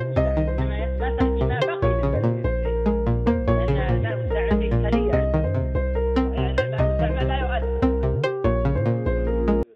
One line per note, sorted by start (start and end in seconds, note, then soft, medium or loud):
0.00 0.15 C3 medium
0.00 0.15 C3 loud
0.00 0.58 C4 medium
0.00 0.14 C5 medium
0.00 0.99 C5 medium
0.16 1.16 C2 loud
0.16 0.57 C3 medium
0.16 0.46 D#5 loud
0.37 1.41 D#3 medium
0.47 0.77 C5 medium
0.58 1.39 C3 medium
0.79 0.97 C5 medium
1.00 1.18 A#4 medium
1.20 1.53 C2 loud
1.20 1.82 C4 medium
1.20 1.59 A#4 medium
1.41 1.82 C3 medium
1.51 1.61 D#3 medium
1.61 1.80 G4 medium
1.61 1.82 C5 medium
1.82 2.15 A#1 loud
1.82 2.22 A#2 medium
1.82 2.11 C#5 loud
2.03 3.06 C#3 medium
2.13 2.23 A#2 loud
2.13 2.42 C5 medium
2.23 3.05 A#2 medium
2.44 3.28 A#1 loud
2.44 2.62 C5 medium
2.65 2.83 A#4 medium
2.86 3.89 G#3 medium
2.86 3.24 A#4 medium
3.06 3.47 A#2 medium
3.26 3.39 F2 loud
3.26 4.30 A#3 loud
3.26 3.44 C5 medium
3.37 3.47 A#1 loud
3.48 4.01 A#1 loud
3.48 3.88 A#2 medium
3.48 3.77 C#5 loud
3.68 4.72 C#3 medium
3.78 4.08 C5 medium
3.89 4.70 A#2 medium
3.99 4.27 A#2 medium
4.10 4.28 C5 medium
4.25 4.50 A#1 loud
4.31 4.49 A#4 medium
4.51 5.11 A#1 loud
4.51 5.13 G#3 medium
4.72 5.13 A#2 medium
4.93 5.13 A#3 medium
4.93 5.11 G#4 medium
5.13 5.46 C2 loud
5.13 5.54 C3 medium
5.13 5.42 D#5 loud
5.34 6.37 D#3 medium
5.44 5.61 G2 loud
5.44 5.73 C5 medium
5.55 6.36 C3 medium
5.60 5.74 C2 medium
5.75 6.59 C2 loud
5.75 5.93 C5 medium
5.95 6.14 A#4 medium
6.16 7.20 C4 medium
6.16 6.55 A#4 medium
6.37 6.77 C3 medium
6.58 6.78 C3 loud
6.58 7.61 C5 loud
6.58 6.76 C5 medium
6.78 7.78 C2 loud
6.78 7.19 C3 medium
6.78 7.08 D#5 loud
6.99 8.03 D#3 medium
7.09 7.39 C5 medium
7.20 8.02 C3 medium
7.41 7.59 C5 medium
7.62 7.80 A#4 medium
7.82 8.15 C2 loud
7.82 8.44 C4 medium
7.82 8.21 A#4 medium
8.03 8.44 C3 medium
8.13 8.23 D#3 medium
8.23 8.42 G4 medium
8.23 8.44 C5 medium
8.44 8.77 A#1 loud
8.44 8.84 A#2 medium
8.44 9.63 A#3 medium
8.44 9.63 C#4 loud
8.44 9.63 F4 medium
8.44 9.63 G#4 medium
8.44 8.73 C#5 loud
8.65 9.63 C#3 medium
8.75 8.85 A#2 loud
8.75 9.04 C5 medium
8.86 9.63 A#2 medium
9.06 9.63 A#1 loud
9.06 9.24 C5 loud
9.27 9.45 A#4 medium
9.48 9.63 G#3 medium
9.48 9.63 A#4 medium